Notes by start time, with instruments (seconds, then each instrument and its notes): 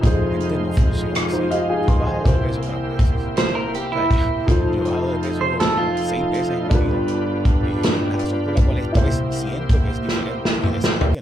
Already playing: french horn section C4
0.01 upright piano F1 F2 D#4 F4 G#4, tonewheel organ G#3 D#4 F4 C5, french horn section D#4 F4 G#4, kick, closed hi-hat
0.06 upright piano C5
0.40 closed hi-hat
0.77 kick, closed hi-hat
1.15 cross-stick, closed hi-hat
1.33 upright piano D#4 C5
1.50 upright piano G4 D#5 F5, closed hi-hat
1.70 upright piano G#4 F5 G#5
1.88 upright piano C6, kick, closed hi-hat
2.07 upright piano C5 G#5
2.23 upright piano C2 C3 E4 G4 A#4, tonewheel organ A#3 E4 G4 C5, french horn section E4 G4 A#4, kick, closed hi-hat
2.29 upright piano C5
2.62 closed hi-hat
2.99 kick, closed hi-hat
3.37 clean electric guitar C5, snare, closed hi-hat
3.55 clean electric guitar A#4
3.74 clean electric guitar G4, closed hi-hat
3.92 clean electric guitar E4
4.11 kick, closed hi-hat
4.45 upright piano F1 F2 D#4 F4, tonewheel organ A3 D#4 F4, french horn section D#4 F4 A4, kick, closed hi-hat
4.50 upright piano A4 C5
4.85 closed hi-hat
5.23 closed hi-hat
5.41 clean electric guitar C5
5.60 clean electric guitar A4, snare, closed hi-hat
5.78 clean electric guitar F4
5.97 closed hi-hat
6.34 closed hi-hat
6.69 upright piano G1 G2 D4 F4, tonewheel organ G3 D4 B4, french horn section B3 D4 G4, kick, closed hi-hat
6.73 upright piano G4 B4
7.08 closed hi-hat
7.45 kick, closed hi-hat
7.83 snare, closed hi-hat
8.19 closed hi-hat
8.57 kick, closed hi-hat
8.92 upright piano C2 C3 E4 G4, tonewheel organ A#3 E4 G4 C5, french horn section A#3 C4 E4, kick, closed hi-hat
8.96 upright piano A#4 C5
9.32 closed hi-hat
9.69 kick, closed hi-hat
10.09 snare
10.45 snare
10.63 mid tom
10.84 snare
11.01 floor tom